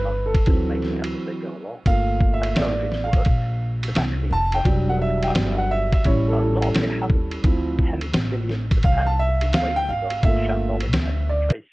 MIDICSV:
0, 0, Header, 1, 5, 480
1, 0, Start_track
1, 0, Tempo, 697674
1, 1282, Time_signature, 4, 2, 24, 8
1, 7928, End_track
2, 0, Start_track
2, 0, Title_t, "Grand piano"
2, 0, Program_c, 0, 0
2, 0, Note_on_c, 0, 71, 90
2, 178, Note_on_c, 0, 69, 81
2, 180, Note_off_c, 0, 71, 0
2, 321, Note_on_c, 0, 52, 54
2, 327, Note_on_c, 0, 54, 53
2, 332, Note_on_c, 0, 60, 64
2, 623, Note_off_c, 0, 69, 0
2, 1014, Note_off_c, 0, 52, 0
2, 1017, Note_off_c, 0, 54, 0
2, 1019, Note_off_c, 0, 60, 0
2, 1280, Note_on_c, 0, 57, 52
2, 1282, Note_on_c, 0, 58, 56
2, 1287, Note_on_c, 0, 65, 62
2, 1287, Note_on_c, 0, 77, 110
2, 1607, Note_on_c, 0, 76, 94
2, 1614, Note_off_c, 0, 77, 0
2, 1769, Note_off_c, 0, 76, 0
2, 1769, Note_on_c, 0, 74, 90
2, 1974, Note_off_c, 0, 57, 0
2, 1975, Note_off_c, 0, 58, 0
2, 1977, Note_off_c, 0, 65, 0
2, 2090, Note_on_c, 0, 77, 92
2, 2095, Note_off_c, 0, 74, 0
2, 2539, Note_off_c, 0, 77, 0
2, 2976, Note_on_c, 0, 81, 108
2, 3113, Note_off_c, 0, 81, 0
2, 3127, Note_on_c, 0, 79, 99
2, 3197, Note_on_c, 0, 55, 58
2, 3200, Note_on_c, 0, 62, 52
2, 3206, Note_on_c, 0, 54, 65
2, 3345, Note_off_c, 0, 79, 0
2, 3367, Note_on_c, 0, 78, 97
2, 3401, Note_off_c, 0, 78, 0
2, 3451, Note_on_c, 0, 76, 93
2, 3605, Note_off_c, 0, 76, 0
2, 3605, Note_on_c, 0, 79, 91
2, 3658, Note_off_c, 0, 79, 0
2, 3841, Note_on_c, 0, 78, 89
2, 3927, Note_off_c, 0, 78, 0
2, 3929, Note_on_c, 0, 76, 99
2, 4069, Note_off_c, 0, 76, 0
2, 4084, Note_on_c, 0, 76, 93
2, 4132, Note_off_c, 0, 55, 0
2, 4134, Note_off_c, 0, 62, 0
2, 4137, Note_off_c, 0, 54, 0
2, 4164, Note_on_c, 0, 55, 59
2, 4167, Note_on_c, 0, 61, 54
2, 4168, Note_off_c, 0, 76, 0
2, 4170, Note_on_c, 0, 73, 90
2, 4171, Note_on_c, 0, 64, 66
2, 4320, Note_on_c, 0, 69, 82
2, 4324, Note_off_c, 0, 73, 0
2, 5011, Note_off_c, 0, 69, 0
2, 5096, Note_off_c, 0, 55, 0
2, 5097, Note_off_c, 0, 61, 0
2, 5099, Note_off_c, 0, 64, 0
2, 5121, Note_on_c, 0, 53, 54
2, 5124, Note_on_c, 0, 60, 57
2, 5128, Note_on_c, 0, 64, 65
2, 5466, Note_off_c, 0, 53, 0
2, 5468, Note_off_c, 0, 60, 0
2, 5470, Note_off_c, 0, 64, 0
2, 6086, Note_on_c, 0, 77, 108
2, 6237, Note_on_c, 0, 81, 102
2, 6242, Note_off_c, 0, 77, 0
2, 6325, Note_off_c, 0, 81, 0
2, 6325, Note_on_c, 0, 76, 101
2, 6564, Note_on_c, 0, 77, 107
2, 6571, Note_off_c, 0, 76, 0
2, 6706, Note_off_c, 0, 77, 0
2, 6716, Note_on_c, 0, 79, 112
2, 6796, Note_off_c, 0, 79, 0
2, 6804, Note_on_c, 0, 77, 96
2, 7043, Note_on_c, 0, 57, 58
2, 7047, Note_on_c, 0, 58, 58
2, 7048, Note_on_c, 0, 76, 103
2, 7050, Note_off_c, 0, 77, 0
2, 7051, Note_on_c, 0, 65, 65
2, 7387, Note_off_c, 0, 57, 0
2, 7390, Note_off_c, 0, 58, 0
2, 7392, Note_off_c, 0, 65, 0
2, 7770, Note_on_c, 0, 74, 87
2, 7787, Note_off_c, 0, 76, 0
2, 7928, Note_off_c, 0, 74, 0
2, 7928, End_track
3, 0, Start_track
3, 0, Title_t, "Upright bass"
3, 0, Program_c, 1, 32
3, 0, Note_on_c, 1, 31, 92
3, 299, Note_off_c, 1, 31, 0
3, 324, Note_on_c, 1, 38, 99
3, 779, Note_off_c, 1, 38, 0
3, 1278, Note_on_c, 1, 31, 100
3, 1736, Note_off_c, 1, 31, 0
3, 1759, Note_on_c, 1, 33, 94
3, 2217, Note_off_c, 1, 33, 0
3, 2243, Note_on_c, 1, 34, 100
3, 2699, Note_off_c, 1, 34, 0
3, 2720, Note_on_c, 1, 36, 100
3, 2949, Note_off_c, 1, 36, 0
3, 2963, Note_on_c, 1, 29, 99
3, 3191, Note_off_c, 1, 29, 0
3, 3201, Note_on_c, 1, 28, 108
3, 3658, Note_off_c, 1, 28, 0
3, 3683, Note_on_c, 1, 31, 97
3, 4057, Note_off_c, 1, 31, 0
3, 4167, Note_on_c, 1, 33, 114
3, 4621, Note_off_c, 1, 33, 0
3, 4641, Note_on_c, 1, 34, 91
3, 4870, Note_off_c, 1, 34, 0
3, 4885, Note_on_c, 1, 39, 91
3, 5111, Note_off_c, 1, 39, 0
3, 5119, Note_on_c, 1, 38, 119
3, 5577, Note_off_c, 1, 38, 0
3, 5596, Note_on_c, 1, 33, 100
3, 6055, Note_off_c, 1, 33, 0
3, 6084, Note_on_c, 1, 36, 101
3, 6556, Note_off_c, 1, 36, 0
3, 6556, Note_on_c, 1, 38, 89
3, 6787, Note_off_c, 1, 38, 0
3, 6802, Note_on_c, 1, 32, 84
3, 7030, Note_off_c, 1, 32, 0
3, 7038, Note_on_c, 1, 31, 103
3, 7521, Note_off_c, 1, 31, 0
3, 7521, Note_on_c, 1, 38, 92
3, 7928, Note_off_c, 1, 38, 0
3, 7928, End_track
4, 0, Start_track
4, 0, Title_t, "Muted upright bass strokes"
4, 4079, Note_on_c, 9, 29, 49
4, 4147, Note_off_c, 9, 29, 0
4, 7928, End_track
5, 0, Start_track
5, 0, Title_t, "Drums"
5, 237, Note_on_c, 9, 36, 99
5, 238, Note_on_c, 9, 51, 61
5, 306, Note_off_c, 9, 36, 0
5, 307, Note_off_c, 9, 51, 0
5, 317, Note_on_c, 9, 51, 64
5, 325, Note_on_c, 9, 36, 102
5, 385, Note_off_c, 9, 51, 0
5, 394, Note_off_c, 9, 36, 0
5, 567, Note_on_c, 9, 38, 34
5, 636, Note_off_c, 9, 38, 0
5, 714, Note_on_c, 9, 51, 62
5, 783, Note_off_c, 9, 51, 0
5, 1279, Note_on_c, 9, 36, 97
5, 1279, Note_on_c, 9, 51, 63
5, 1348, Note_off_c, 9, 36, 0
5, 1348, Note_off_c, 9, 51, 0
5, 1517, Note_on_c, 9, 36, 91
5, 1586, Note_off_c, 9, 36, 0
5, 1674, Note_on_c, 9, 51, 62
5, 1743, Note_off_c, 9, 51, 0
5, 1760, Note_on_c, 9, 44, 48
5, 1760, Note_on_c, 9, 51, 76
5, 1765, Note_on_c, 9, 38, 122
5, 1829, Note_off_c, 9, 44, 0
5, 1829, Note_off_c, 9, 51, 0
5, 1833, Note_off_c, 9, 38, 0
5, 2007, Note_on_c, 9, 38, 36
5, 2076, Note_off_c, 9, 38, 0
5, 2154, Note_on_c, 9, 36, 103
5, 2154, Note_on_c, 9, 51, 60
5, 2223, Note_off_c, 9, 36, 0
5, 2223, Note_off_c, 9, 51, 0
5, 2235, Note_on_c, 9, 51, 68
5, 2244, Note_on_c, 9, 36, 94
5, 2304, Note_off_c, 9, 51, 0
5, 2313, Note_off_c, 9, 36, 0
5, 2635, Note_on_c, 9, 51, 67
5, 2704, Note_off_c, 9, 51, 0
5, 2719, Note_on_c, 9, 44, 56
5, 2719, Note_on_c, 9, 51, 70
5, 2727, Note_on_c, 9, 38, 109
5, 2788, Note_off_c, 9, 44, 0
5, 2788, Note_off_c, 9, 51, 0
5, 2796, Note_off_c, 9, 38, 0
5, 3112, Note_on_c, 9, 51, 56
5, 3180, Note_off_c, 9, 51, 0
5, 3201, Note_on_c, 9, 36, 98
5, 3202, Note_on_c, 9, 51, 66
5, 3270, Note_off_c, 9, 36, 0
5, 3271, Note_off_c, 9, 51, 0
5, 3596, Note_on_c, 9, 51, 57
5, 3664, Note_off_c, 9, 51, 0
5, 3681, Note_on_c, 9, 44, 54
5, 3681, Note_on_c, 9, 51, 78
5, 3686, Note_on_c, 9, 38, 104
5, 3750, Note_off_c, 9, 44, 0
5, 3750, Note_off_c, 9, 51, 0
5, 3754, Note_off_c, 9, 38, 0
5, 4076, Note_on_c, 9, 36, 100
5, 4076, Note_on_c, 9, 51, 58
5, 4145, Note_off_c, 9, 36, 0
5, 4145, Note_off_c, 9, 51, 0
5, 4158, Note_on_c, 9, 51, 70
5, 4165, Note_on_c, 9, 36, 101
5, 4227, Note_off_c, 9, 51, 0
5, 4234, Note_off_c, 9, 36, 0
5, 4556, Note_on_c, 9, 51, 62
5, 4625, Note_off_c, 9, 51, 0
5, 4641, Note_on_c, 9, 44, 50
5, 4641, Note_on_c, 9, 51, 71
5, 4648, Note_on_c, 9, 38, 110
5, 4709, Note_off_c, 9, 44, 0
5, 4709, Note_off_c, 9, 51, 0
5, 4717, Note_off_c, 9, 38, 0
5, 4882, Note_on_c, 9, 36, 106
5, 4951, Note_off_c, 9, 36, 0
5, 5032, Note_on_c, 9, 51, 52
5, 5101, Note_off_c, 9, 51, 0
5, 5117, Note_on_c, 9, 51, 67
5, 5119, Note_on_c, 9, 36, 109
5, 5186, Note_off_c, 9, 51, 0
5, 5188, Note_off_c, 9, 36, 0
5, 5357, Note_on_c, 9, 36, 81
5, 5426, Note_off_c, 9, 36, 0
5, 5512, Note_on_c, 9, 51, 60
5, 5581, Note_off_c, 9, 51, 0
5, 5597, Note_on_c, 9, 44, 49
5, 5597, Note_on_c, 9, 51, 74
5, 5601, Note_on_c, 9, 38, 114
5, 5665, Note_off_c, 9, 44, 0
5, 5665, Note_off_c, 9, 51, 0
5, 5670, Note_off_c, 9, 38, 0
5, 5844, Note_on_c, 9, 38, 36
5, 5913, Note_off_c, 9, 38, 0
5, 5993, Note_on_c, 9, 51, 66
5, 5994, Note_on_c, 9, 36, 94
5, 6062, Note_off_c, 9, 51, 0
5, 6063, Note_off_c, 9, 36, 0
5, 6074, Note_on_c, 9, 51, 69
5, 6083, Note_on_c, 9, 36, 105
5, 6143, Note_off_c, 9, 51, 0
5, 6152, Note_off_c, 9, 36, 0
5, 6476, Note_on_c, 9, 51, 62
5, 6544, Note_off_c, 9, 51, 0
5, 6557, Note_on_c, 9, 44, 52
5, 6557, Note_on_c, 9, 51, 77
5, 6564, Note_on_c, 9, 38, 113
5, 6626, Note_off_c, 9, 44, 0
5, 6626, Note_off_c, 9, 51, 0
5, 6633, Note_off_c, 9, 38, 0
5, 6951, Note_on_c, 9, 51, 57
5, 7020, Note_off_c, 9, 51, 0
5, 7039, Note_on_c, 9, 36, 98
5, 7039, Note_on_c, 9, 51, 73
5, 7108, Note_off_c, 9, 36, 0
5, 7108, Note_off_c, 9, 51, 0
5, 7434, Note_on_c, 9, 51, 61
5, 7503, Note_off_c, 9, 51, 0
5, 7520, Note_on_c, 9, 44, 49
5, 7520, Note_on_c, 9, 51, 80
5, 7524, Note_on_c, 9, 38, 115
5, 7588, Note_off_c, 9, 44, 0
5, 7588, Note_off_c, 9, 51, 0
5, 7593, Note_off_c, 9, 38, 0
5, 7928, End_track
0, 0, End_of_file